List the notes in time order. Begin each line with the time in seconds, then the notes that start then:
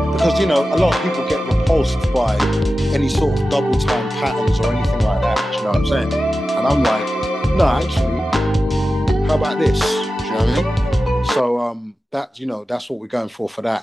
Already playing: D2 F#3 C4 D4 E4 F#4 A4 D5 E5 A5 C6 D6
0.08 C6
0.19 E5, closed hi-hat
0.29 D6
0.40 closed hi-hat
0.56 closed hi-hat
0.78 A1, closed hi-hat
0.93 C5, clap, closed hi-hat
1.14 closed hi-hat
1.30 muted fingered electric bass stroke, closed hi-hat
1.51 A1, kick, closed hi-hat
1.67 B1, kick, closed hi-hat
1.89 closed hi-hat
2.04 muted fingered electric bass stroke, kick, closed hi-hat
2.16 closed hi-hat
2.26 C2, closed hi-hat
2.40 G#1 G#3 C4 D#4 G4 A#4 G5 A#5, clap, closed hi-hat
2.53 closed hi-hat
2.62 kick, closed hi-hat
2.78 F#1, open hi-hat
3.12 G1 B2 G3 D4 G4 F#5 A5 B5, kick, closed hi-hat
3.17 G4 F#5
3.26 A4
3.37 closed hi-hat
3.52 closed hi-hat
3.74 G1, kick, closed hi-hat
3.89 A4, clap, closed hi-hat
4.11 closed hi-hat
4.26 muted fingered electric bass stroke, closed hi-hat
4.48 A1, kick, closed hi-hat
4.63 D5, closed hi-hat
4.85 kick, closed hi-hat
5.00 B1, kick, closed hi-hat
5.23 C5
5.37 clap, closed hi-hat
5.58 closed hi-hat
5.72 D2 F3 C4 D4 F#4 D5 E5 C6 D6, kick
5.77 F#3 E4 A4
6.11 E5, closed hi-hat
6.33 closed hi-hat
6.49 D6, closed hi-hat
6.70 D2, closed hi-hat
6.86 C5, clap, closed hi-hat
7.07 closed hi-hat
7.23 muted fingered electric bass stroke, closed hi-hat
7.44 D2, kick, closed hi-hat
7.60 C6, kick, closed hi-hat
7.81 closed hi-hat
7.97 E2 E5, kick, closed hi-hat
8.19 F#5
8.33 G#1 G#3 C4 D#4 G4 A#4 G5 A#5, clap, closed hi-hat
8.54 kick, closed hi-hat
8.71 F#1 A#5, open hi-hat
9.05 G1 G3 A3 D4 G4 F#5 A5 B5, kick, closed hi-hat
9.09 B3 G4 A4 F#5
9.29 closed hi-hat
9.45 F#6, closed hi-hat
9.66 G1, kick, closed hi-hat
9.82 A4, clap, closed hi-hat
10.03 closed hi-hat
10.19 muted fingered electric bass stroke, closed hi-hat
10.40 A1, kick, closed hi-hat
10.56 D5, closed hi-hat
10.77 kick, closed hi-hat
10.93 B1, kick, closed hi-hat
11.06 B4
11.30 A4, clap, closed hi-hat